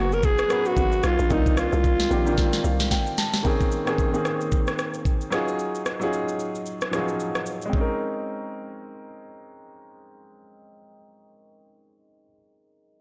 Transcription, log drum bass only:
Already playing: F#1
0.77 G#1
1.04 B1
1.19 A#1
1.30 C2
1.73 C2
2.11 A#1
2.64 C2

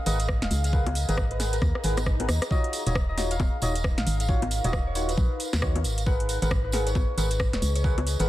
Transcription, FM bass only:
0.06 G#1
0.42 D#1
0.51 C#2
1.09 G#1
1.62 D#2
1.84 G#1
2.29 D#2
2.87 D#1
3.62 D#1
3.98 A#1
4.07 G#1
4.64 D#1
5.18 A#1
5.53 D#2
5.84 G#1
6.42 G#1
7.18 G#1
7.53 D#1
7.62 C#2
8.20 G#1

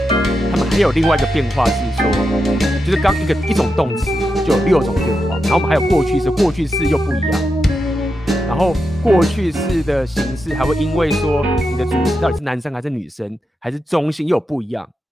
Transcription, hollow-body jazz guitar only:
0.10 D#5
1.04 G5
1.20 F5
1.51 D#5
1.66 F5
1.98 G5
4.49 D#3 G3 C#4 F4
4.96 D#3 G3 C#4
8.27 D#3 G3 C#4 F4
9.06 D#3 G3 C#4 F4
9.54 D#3 G3 C#4 F4
11.43 G#3 C4 F#4 A#4
11.91 G#3 C4 F#4 A#4

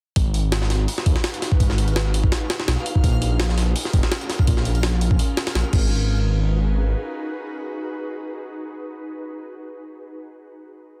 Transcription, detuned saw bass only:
0.16 G#1
1.06 D#2
1.60 G#1
2.68 B1
3.04 A#1
3.93 F1
4.47 A#1
5.55 A#1
5.73 G#1

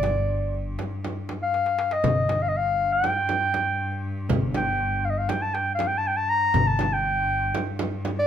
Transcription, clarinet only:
Already playing: D5
1.43 F5
1.93 D#5
2.43 F5
2.49 D#5
2.57 F5
2.93 G5
4.57 G5
5.05 F5
5.10 D#5
5.18 F5
5.29 G5
5.42 A5
5.54 G5
5.75 F5
5.87 G5
5.98 A5
6.08 G5
6.17 A5
6.30 A#5
6.67 A5
6.93 G5
8.19 D5

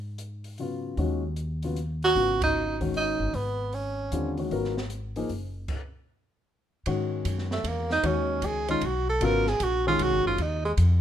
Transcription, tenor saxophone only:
2.04 F#4
2.44 D#4
2.97 D#4
3.35 B3
3.74 C#4
7.53 A3
7.68 A#3
7.92 D#4
8.06 C#4
8.46 G#4
8.71 F4
8.86 F#4
9.09 A4
9.24 A#4
9.48 G#4
9.63 F#4
9.88 F4
10.03 F#4
10.27 F4
10.42 D#4
10.65 G#3

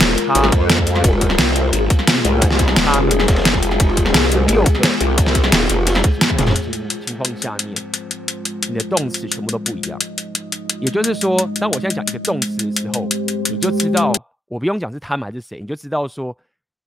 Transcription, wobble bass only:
0.01 D#1
0.35 G#1
0.52 F2
1.04 F1
1.39 C2
1.73 G#1
2.25 C2
2.76 D#1
2.94 F1
3.28 F1
3.80 F1
4.14 C2
4.49 G#1
5.01 C2
5.52 D#1
5.70 F1
6.38 F1

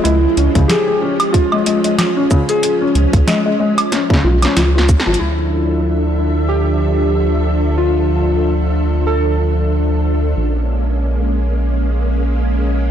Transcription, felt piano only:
0.05 G#3
0.37 C#4
0.55 C#3
0.70 G#4
0.88 G#4
1.02 C#4
1.52 G#3
1.66 G#3
1.84 G#3
2.17 C#4
2.31 C#3
2.49 G#4
2.63 G#4
2.81 C#4
3.28 G#3
3.46 G#3
3.60 G#3
3.92 C#4
4.10 C#3
4.24 F4
4.42 C#4
4.57 F4
4.75 F4
5.07 F3

